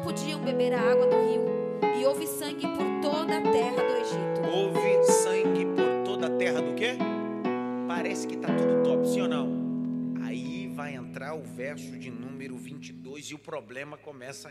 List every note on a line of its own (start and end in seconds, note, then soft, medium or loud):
0.00 1.77 E3 medium
0.00 0.73 C#5 loud
0.08 0.77 G#3 soft
0.43 1.11 B3 medium
0.76 1.45 G#3 medium
0.76 1.11 B4 medium
1.11 1.81 B3 medium
1.11 1.78 A4 loud
1.46 1.81 G#3 medium
1.82 3.74 C#3 medium
1.82 2.60 G#4 loud
2.16 3.12 C#4 medium
2.47 2.62 E4 medium
2.63 2.79 E4 medium
2.79 3.46 G#3 medium
2.79 3.10 F#4 medium
3.12 3.78 C#4 medium
3.12 3.28 E4 medium
3.28 3.44 G#4 loud
3.45 3.79 G#3 medium
3.45 3.61 A4 loud
3.62 3.77 B4 loud
3.77 5.07 A2 medium
3.77 4.73 C#5 loud
4.11 5.11 E3 medium
4.43 4.76 E4 medium
4.75 5.11 G#4 medium
4.75 5.08 B4 loud
5.08 5.79 A2 medium
5.08 5.78 A4 loud
5.44 5.78 F#3 medium
5.44 5.77 C#4 medium
5.78 7.40 B2 medium
5.78 6.94 F#4 loud
6.19 7.45 B3 medium
6.58 6.98 E4 medium
6.99 7.45 G#3 medium
6.99 7.43 E4 medium
7.44 8.44 B2 medium
7.44 8.43 F#4 medium
7.96 8.43 A3 medium
7.96 8.43 D#4 medium
8.47 13.10 E2 medium
8.47 13.09 B2 medium
8.47 13.10 G#3 medium
8.47 13.10 B3 medium
8.47 13.10 E4 medium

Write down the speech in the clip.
podiam beber a água do rio. E houve sangue por toda a terra do Egito. Houve sangue por toda a terra do quê? Parece que está tudo top, sim ou não? Aí vai entrar o verso de número 22 e o problema começa